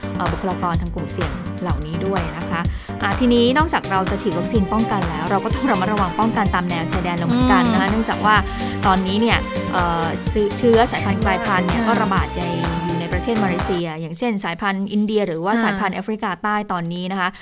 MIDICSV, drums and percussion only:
0, 0, Header, 1, 2, 480
1, 0, Start_track
1, 0, Tempo, 476190
1, 1710, Time_signature, 4, 2, 24, 8
1, 13925, End_track
2, 0, Start_track
2, 0, Title_t, "Drums"
2, 30, Note_on_c, 9, 42, 60
2, 131, Note_off_c, 9, 42, 0
2, 149, Note_on_c, 9, 42, 36
2, 149, Note_on_c, 9, 63, 73
2, 250, Note_off_c, 9, 42, 0
2, 250, Note_off_c, 9, 63, 0
2, 269, Note_on_c, 9, 36, 109
2, 270, Note_on_c, 9, 39, 124
2, 270, Note_on_c, 9, 42, 85
2, 370, Note_off_c, 9, 36, 0
2, 371, Note_off_c, 9, 39, 0
2, 371, Note_off_c, 9, 42, 0
2, 390, Note_on_c, 9, 42, 37
2, 491, Note_off_c, 9, 42, 0
2, 510, Note_on_c, 9, 42, 63
2, 610, Note_off_c, 9, 42, 0
2, 630, Note_on_c, 9, 42, 38
2, 630, Note_on_c, 9, 63, 75
2, 730, Note_off_c, 9, 42, 0
2, 730, Note_off_c, 9, 63, 0
2, 749, Note_on_c, 9, 36, 119
2, 749, Note_on_c, 9, 42, 87
2, 850, Note_off_c, 9, 36, 0
2, 850, Note_off_c, 9, 42, 0
2, 870, Note_on_c, 9, 42, 38
2, 971, Note_off_c, 9, 42, 0
2, 989, Note_on_c, 9, 42, 33
2, 1090, Note_off_c, 9, 42, 0
2, 1109, Note_on_c, 9, 42, 36
2, 1210, Note_off_c, 9, 42, 0
2, 1229, Note_on_c, 9, 36, 108
2, 1230, Note_on_c, 9, 39, 119
2, 1230, Note_on_c, 9, 42, 86
2, 1330, Note_off_c, 9, 36, 0
2, 1330, Note_off_c, 9, 39, 0
2, 1330, Note_off_c, 9, 42, 0
2, 1351, Note_on_c, 9, 42, 37
2, 1351, Note_on_c, 9, 63, 76
2, 1451, Note_off_c, 9, 42, 0
2, 1451, Note_off_c, 9, 63, 0
2, 1471, Note_on_c, 9, 42, 62
2, 1572, Note_off_c, 9, 42, 0
2, 1592, Note_on_c, 9, 42, 36
2, 1692, Note_off_c, 9, 42, 0
2, 1710, Note_on_c, 9, 36, 121
2, 1711, Note_on_c, 9, 42, 83
2, 1811, Note_off_c, 9, 36, 0
2, 1812, Note_off_c, 9, 42, 0
2, 1832, Note_on_c, 9, 42, 36
2, 1933, Note_off_c, 9, 42, 0
2, 1952, Note_on_c, 9, 42, 59
2, 2053, Note_off_c, 9, 42, 0
2, 2072, Note_on_c, 9, 42, 35
2, 2072, Note_on_c, 9, 63, 76
2, 2173, Note_off_c, 9, 42, 0
2, 2173, Note_off_c, 9, 63, 0
2, 2190, Note_on_c, 9, 36, 108
2, 2190, Note_on_c, 9, 39, 120
2, 2190, Note_on_c, 9, 42, 83
2, 2291, Note_off_c, 9, 36, 0
2, 2291, Note_off_c, 9, 39, 0
2, 2291, Note_off_c, 9, 42, 0
2, 2311, Note_on_c, 9, 42, 36
2, 2412, Note_off_c, 9, 42, 0
2, 2431, Note_on_c, 9, 39, 37
2, 2431, Note_on_c, 9, 42, 60
2, 2532, Note_off_c, 9, 39, 0
2, 2532, Note_off_c, 9, 42, 0
2, 2551, Note_on_c, 9, 42, 36
2, 2551, Note_on_c, 9, 63, 78
2, 2652, Note_off_c, 9, 42, 0
2, 2652, Note_off_c, 9, 63, 0
2, 2670, Note_on_c, 9, 36, 117
2, 2671, Note_on_c, 9, 42, 88
2, 2771, Note_off_c, 9, 36, 0
2, 2772, Note_off_c, 9, 42, 0
2, 2790, Note_on_c, 9, 42, 35
2, 2891, Note_off_c, 9, 42, 0
2, 2910, Note_on_c, 9, 42, 33
2, 3011, Note_off_c, 9, 42, 0
2, 3031, Note_on_c, 9, 42, 35
2, 3131, Note_off_c, 9, 42, 0
2, 3150, Note_on_c, 9, 36, 104
2, 3151, Note_on_c, 9, 39, 116
2, 3151, Note_on_c, 9, 42, 83
2, 3251, Note_off_c, 9, 36, 0
2, 3252, Note_off_c, 9, 39, 0
2, 3252, Note_off_c, 9, 42, 0
2, 3271, Note_on_c, 9, 42, 36
2, 3371, Note_off_c, 9, 42, 0
2, 3391, Note_on_c, 9, 42, 63
2, 3491, Note_off_c, 9, 42, 0
2, 3510, Note_on_c, 9, 42, 36
2, 3510, Note_on_c, 9, 63, 73
2, 3611, Note_off_c, 9, 42, 0
2, 3611, Note_off_c, 9, 63, 0
2, 3630, Note_on_c, 9, 36, 116
2, 3630, Note_on_c, 9, 42, 86
2, 3731, Note_off_c, 9, 36, 0
2, 3731, Note_off_c, 9, 42, 0
2, 3750, Note_on_c, 9, 42, 37
2, 3851, Note_off_c, 9, 42, 0
2, 3869, Note_on_c, 9, 46, 101
2, 3970, Note_off_c, 9, 46, 0
2, 3990, Note_on_c, 9, 42, 36
2, 3990, Note_on_c, 9, 63, 79
2, 4090, Note_off_c, 9, 42, 0
2, 4090, Note_off_c, 9, 63, 0
2, 4109, Note_on_c, 9, 39, 114
2, 4109, Note_on_c, 9, 42, 87
2, 4110, Note_on_c, 9, 36, 105
2, 4209, Note_off_c, 9, 39, 0
2, 4209, Note_off_c, 9, 42, 0
2, 4211, Note_off_c, 9, 36, 0
2, 4230, Note_on_c, 9, 42, 37
2, 4331, Note_off_c, 9, 42, 0
2, 4349, Note_on_c, 9, 46, 90
2, 4450, Note_off_c, 9, 46, 0
2, 4470, Note_on_c, 9, 42, 37
2, 4470, Note_on_c, 9, 63, 80
2, 4571, Note_off_c, 9, 42, 0
2, 4571, Note_off_c, 9, 63, 0
2, 4589, Note_on_c, 9, 42, 89
2, 4590, Note_on_c, 9, 36, 112
2, 4690, Note_off_c, 9, 42, 0
2, 4691, Note_off_c, 9, 36, 0
2, 4711, Note_on_c, 9, 42, 36
2, 4812, Note_off_c, 9, 42, 0
2, 4830, Note_on_c, 9, 46, 100
2, 4931, Note_off_c, 9, 46, 0
2, 4951, Note_on_c, 9, 42, 36
2, 5051, Note_off_c, 9, 42, 0
2, 5070, Note_on_c, 9, 36, 101
2, 5070, Note_on_c, 9, 39, 114
2, 5070, Note_on_c, 9, 42, 84
2, 5171, Note_off_c, 9, 36, 0
2, 5171, Note_off_c, 9, 39, 0
2, 5171, Note_off_c, 9, 42, 0
2, 5190, Note_on_c, 9, 42, 38
2, 5190, Note_on_c, 9, 63, 78
2, 5291, Note_off_c, 9, 42, 0
2, 5291, Note_off_c, 9, 63, 0
2, 5309, Note_on_c, 9, 46, 92
2, 5410, Note_off_c, 9, 46, 0
2, 5429, Note_on_c, 9, 42, 36
2, 5530, Note_off_c, 9, 42, 0
2, 5549, Note_on_c, 9, 42, 88
2, 5550, Note_on_c, 9, 36, 110
2, 5649, Note_off_c, 9, 42, 0
2, 5651, Note_off_c, 9, 36, 0
2, 5669, Note_on_c, 9, 42, 38
2, 5770, Note_off_c, 9, 42, 0
2, 5789, Note_on_c, 9, 46, 106
2, 5890, Note_off_c, 9, 46, 0
2, 5910, Note_on_c, 9, 42, 37
2, 5910, Note_on_c, 9, 63, 79
2, 6011, Note_off_c, 9, 42, 0
2, 6011, Note_off_c, 9, 63, 0
2, 6029, Note_on_c, 9, 39, 114
2, 6029, Note_on_c, 9, 42, 89
2, 6030, Note_on_c, 9, 36, 100
2, 6129, Note_off_c, 9, 39, 0
2, 6129, Note_off_c, 9, 42, 0
2, 6130, Note_off_c, 9, 36, 0
2, 6149, Note_on_c, 9, 42, 37
2, 6250, Note_off_c, 9, 42, 0
2, 6269, Note_on_c, 9, 39, 35
2, 6269, Note_on_c, 9, 46, 93
2, 6369, Note_off_c, 9, 39, 0
2, 6369, Note_off_c, 9, 46, 0
2, 6390, Note_on_c, 9, 42, 37
2, 6390, Note_on_c, 9, 63, 82
2, 6491, Note_off_c, 9, 42, 0
2, 6491, Note_off_c, 9, 63, 0
2, 6509, Note_on_c, 9, 42, 91
2, 6510, Note_on_c, 9, 36, 112
2, 6609, Note_off_c, 9, 42, 0
2, 6610, Note_off_c, 9, 36, 0
2, 6629, Note_on_c, 9, 42, 37
2, 6730, Note_off_c, 9, 42, 0
2, 6749, Note_on_c, 9, 46, 106
2, 6850, Note_off_c, 9, 46, 0
2, 6870, Note_on_c, 9, 42, 37
2, 6970, Note_off_c, 9, 42, 0
2, 6989, Note_on_c, 9, 39, 112
2, 6989, Note_on_c, 9, 42, 88
2, 6990, Note_on_c, 9, 36, 98
2, 7090, Note_off_c, 9, 39, 0
2, 7090, Note_off_c, 9, 42, 0
2, 7091, Note_off_c, 9, 36, 0
2, 7109, Note_on_c, 9, 42, 38
2, 7210, Note_off_c, 9, 42, 0
2, 7229, Note_on_c, 9, 46, 93
2, 7330, Note_off_c, 9, 46, 0
2, 7350, Note_on_c, 9, 42, 37
2, 7350, Note_on_c, 9, 63, 78
2, 7450, Note_off_c, 9, 42, 0
2, 7450, Note_off_c, 9, 63, 0
2, 7469, Note_on_c, 9, 42, 92
2, 7470, Note_on_c, 9, 36, 110
2, 7570, Note_off_c, 9, 42, 0
2, 7571, Note_off_c, 9, 36, 0
2, 7591, Note_on_c, 9, 42, 39
2, 7692, Note_off_c, 9, 42, 0
2, 7710, Note_on_c, 9, 46, 108
2, 7811, Note_off_c, 9, 46, 0
2, 7830, Note_on_c, 9, 42, 39
2, 7830, Note_on_c, 9, 63, 76
2, 7931, Note_off_c, 9, 42, 0
2, 7931, Note_off_c, 9, 63, 0
2, 7950, Note_on_c, 9, 36, 97
2, 7950, Note_on_c, 9, 39, 109
2, 7950, Note_on_c, 9, 42, 91
2, 8051, Note_off_c, 9, 36, 0
2, 8051, Note_off_c, 9, 39, 0
2, 8051, Note_off_c, 9, 42, 0
2, 8071, Note_on_c, 9, 42, 39
2, 8171, Note_off_c, 9, 42, 0
2, 8190, Note_on_c, 9, 46, 97
2, 8291, Note_off_c, 9, 46, 0
2, 8311, Note_on_c, 9, 42, 40
2, 8311, Note_on_c, 9, 63, 77
2, 8412, Note_off_c, 9, 42, 0
2, 8412, Note_off_c, 9, 63, 0
2, 8429, Note_on_c, 9, 42, 92
2, 8430, Note_on_c, 9, 36, 109
2, 8530, Note_off_c, 9, 36, 0
2, 8530, Note_off_c, 9, 42, 0
2, 8549, Note_on_c, 9, 42, 39
2, 8650, Note_off_c, 9, 42, 0
2, 8669, Note_on_c, 9, 46, 109
2, 8770, Note_off_c, 9, 46, 0
2, 8789, Note_on_c, 9, 42, 39
2, 8890, Note_off_c, 9, 42, 0
2, 8909, Note_on_c, 9, 36, 100
2, 8909, Note_on_c, 9, 39, 113
2, 8909, Note_on_c, 9, 42, 94
2, 9010, Note_off_c, 9, 36, 0
2, 9010, Note_off_c, 9, 39, 0
2, 9010, Note_off_c, 9, 42, 0
2, 9030, Note_on_c, 9, 42, 40
2, 9030, Note_on_c, 9, 63, 81
2, 9130, Note_off_c, 9, 42, 0
2, 9130, Note_off_c, 9, 63, 0
2, 9149, Note_on_c, 9, 46, 98
2, 9250, Note_off_c, 9, 46, 0
2, 9270, Note_on_c, 9, 42, 38
2, 9370, Note_off_c, 9, 42, 0
2, 9389, Note_on_c, 9, 36, 114
2, 9391, Note_on_c, 9, 42, 92
2, 9490, Note_off_c, 9, 36, 0
2, 9491, Note_off_c, 9, 42, 0
2, 9510, Note_on_c, 9, 42, 41
2, 9611, Note_off_c, 9, 42, 0
2, 9630, Note_on_c, 9, 46, 107
2, 9630, Note_on_c, 9, 63, 59
2, 9731, Note_off_c, 9, 46, 0
2, 9731, Note_off_c, 9, 63, 0
2, 9750, Note_on_c, 9, 42, 41
2, 9750, Note_on_c, 9, 63, 75
2, 9851, Note_off_c, 9, 42, 0
2, 9851, Note_off_c, 9, 63, 0
2, 9869, Note_on_c, 9, 36, 100
2, 9870, Note_on_c, 9, 39, 115
2, 9870, Note_on_c, 9, 42, 96
2, 9970, Note_off_c, 9, 36, 0
2, 9970, Note_off_c, 9, 39, 0
2, 9970, Note_off_c, 9, 42, 0
2, 9989, Note_on_c, 9, 42, 40
2, 10090, Note_off_c, 9, 42, 0
2, 10109, Note_on_c, 9, 39, 35
2, 10109, Note_on_c, 9, 46, 95
2, 10210, Note_off_c, 9, 39, 0
2, 10210, Note_off_c, 9, 46, 0
2, 10230, Note_on_c, 9, 42, 40
2, 10230, Note_on_c, 9, 63, 75
2, 10331, Note_off_c, 9, 42, 0
2, 10331, Note_off_c, 9, 63, 0
2, 10349, Note_on_c, 9, 36, 111
2, 10349, Note_on_c, 9, 42, 97
2, 10349, Note_on_c, 9, 48, 62
2, 10450, Note_off_c, 9, 36, 0
2, 10450, Note_off_c, 9, 42, 0
2, 10450, Note_off_c, 9, 48, 0
2, 10470, Note_on_c, 9, 42, 42
2, 10470, Note_on_c, 9, 48, 56
2, 10571, Note_off_c, 9, 42, 0
2, 10571, Note_off_c, 9, 48, 0
2, 10590, Note_on_c, 9, 46, 101
2, 10691, Note_off_c, 9, 46, 0
2, 10711, Note_on_c, 9, 42, 41
2, 10711, Note_on_c, 9, 47, 64
2, 10812, Note_off_c, 9, 42, 0
2, 10812, Note_off_c, 9, 47, 0
2, 10829, Note_on_c, 9, 36, 99
2, 10830, Note_on_c, 9, 39, 112
2, 10830, Note_on_c, 9, 42, 91
2, 10830, Note_on_c, 9, 47, 82
2, 10930, Note_off_c, 9, 36, 0
2, 10930, Note_off_c, 9, 39, 0
2, 10930, Note_off_c, 9, 42, 0
2, 10930, Note_off_c, 9, 47, 0
2, 10950, Note_on_c, 9, 42, 41
2, 10950, Note_on_c, 9, 47, 77
2, 11051, Note_off_c, 9, 42, 0
2, 11051, Note_off_c, 9, 47, 0
2, 11070, Note_on_c, 9, 45, 99
2, 11070, Note_on_c, 9, 46, 94
2, 11171, Note_off_c, 9, 45, 0
2, 11171, Note_off_c, 9, 46, 0
2, 11190, Note_on_c, 9, 42, 40
2, 11190, Note_on_c, 9, 45, 84
2, 11190, Note_on_c, 9, 63, 74
2, 11291, Note_off_c, 9, 42, 0
2, 11291, Note_off_c, 9, 45, 0
2, 11291, Note_off_c, 9, 63, 0
2, 11309, Note_on_c, 9, 36, 117
2, 11310, Note_on_c, 9, 42, 95
2, 11310, Note_on_c, 9, 49, 103
2, 11410, Note_off_c, 9, 36, 0
2, 11411, Note_off_c, 9, 42, 0
2, 11411, Note_off_c, 9, 49, 0
2, 11430, Note_on_c, 9, 42, 41
2, 11531, Note_off_c, 9, 42, 0
2, 11550, Note_on_c, 9, 39, 63
2, 11550, Note_on_c, 9, 46, 109
2, 11651, Note_off_c, 9, 39, 0
2, 11651, Note_off_c, 9, 46, 0
2, 11670, Note_on_c, 9, 42, 40
2, 11670, Note_on_c, 9, 63, 75
2, 11771, Note_off_c, 9, 42, 0
2, 11771, Note_off_c, 9, 63, 0
2, 11789, Note_on_c, 9, 36, 106
2, 11789, Note_on_c, 9, 39, 124
2, 11789, Note_on_c, 9, 42, 97
2, 11890, Note_off_c, 9, 36, 0
2, 11890, Note_off_c, 9, 39, 0
2, 11890, Note_off_c, 9, 42, 0
2, 11910, Note_on_c, 9, 42, 41
2, 12010, Note_off_c, 9, 42, 0
2, 12029, Note_on_c, 9, 46, 93
2, 12130, Note_off_c, 9, 46, 0
2, 12149, Note_on_c, 9, 42, 41
2, 12149, Note_on_c, 9, 63, 74
2, 12250, Note_off_c, 9, 42, 0
2, 12250, Note_off_c, 9, 63, 0
2, 12269, Note_on_c, 9, 36, 120
2, 12270, Note_on_c, 9, 39, 56
2, 12270, Note_on_c, 9, 42, 99
2, 12370, Note_off_c, 9, 36, 0
2, 12371, Note_off_c, 9, 39, 0
2, 12371, Note_off_c, 9, 42, 0
2, 12390, Note_on_c, 9, 42, 41
2, 12491, Note_off_c, 9, 42, 0
2, 12510, Note_on_c, 9, 46, 103
2, 12611, Note_off_c, 9, 46, 0
2, 12631, Note_on_c, 9, 42, 42
2, 12732, Note_off_c, 9, 42, 0
2, 12749, Note_on_c, 9, 36, 107
2, 12750, Note_on_c, 9, 39, 120
2, 12750, Note_on_c, 9, 42, 97
2, 12850, Note_off_c, 9, 36, 0
2, 12851, Note_off_c, 9, 39, 0
2, 12851, Note_off_c, 9, 42, 0
2, 12871, Note_on_c, 9, 42, 41
2, 12871, Note_on_c, 9, 63, 78
2, 12972, Note_off_c, 9, 42, 0
2, 12972, Note_off_c, 9, 63, 0
2, 12990, Note_on_c, 9, 46, 97
2, 13091, Note_off_c, 9, 46, 0
2, 13111, Note_on_c, 9, 42, 41
2, 13212, Note_off_c, 9, 42, 0
2, 13229, Note_on_c, 9, 36, 123
2, 13230, Note_on_c, 9, 42, 93
2, 13330, Note_off_c, 9, 36, 0
2, 13331, Note_off_c, 9, 42, 0
2, 13351, Note_on_c, 9, 42, 40
2, 13451, Note_off_c, 9, 42, 0
2, 13470, Note_on_c, 9, 39, 63
2, 13470, Note_on_c, 9, 46, 105
2, 13570, Note_off_c, 9, 39, 0
2, 13570, Note_off_c, 9, 46, 0
2, 13591, Note_on_c, 9, 42, 40
2, 13591, Note_on_c, 9, 63, 75
2, 13691, Note_off_c, 9, 42, 0
2, 13691, Note_off_c, 9, 63, 0
2, 13709, Note_on_c, 9, 36, 111
2, 13709, Note_on_c, 9, 39, 126
2, 13709, Note_on_c, 9, 42, 96
2, 13810, Note_off_c, 9, 36, 0
2, 13810, Note_off_c, 9, 39, 0
2, 13810, Note_off_c, 9, 42, 0
2, 13829, Note_on_c, 9, 42, 40
2, 13925, Note_off_c, 9, 42, 0
2, 13925, End_track
0, 0, End_of_file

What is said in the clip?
เอ่อบุคลากรทางกลุ่มเสี่ยงเหล่านี้ด้วยนะคะอ่าทีนี้นอกจากเราจะฉีดวัคซีนป้องกันแล้ว เราก็ต้องระมัดระวังป้องกันตามแนวชายแดนเราเหมือนกันนะคะเนื่องจากว่าตอนนี้เนี่ยเอ่อเชื้อสายพันธุ์กลายพันธุ์เนี่ยก็ระบาดในอยู่ในประเทศมาเลเซีย อย่างเช่น สายพันธุ์อินเดีย หรือว่าค่ะสายพันธุ์แอฟริกาใต้ตอนนี้นะคะ